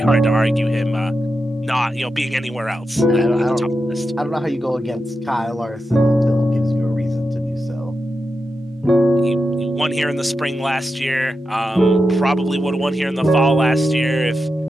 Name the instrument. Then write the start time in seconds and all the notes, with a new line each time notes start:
tine electric piano
0.02 B2 A3
0.06 D4 C#5
2.96 C#3 A3 E4
3.00 F4 B4
5.90 B2 A3 D4
5.96 C#5
8.83 C#3 B3 F4
8.89 C#5
11.75 F#3 E4 G#4
11.81 A4
13.22 D#3 D#4 G4
13.28 C#5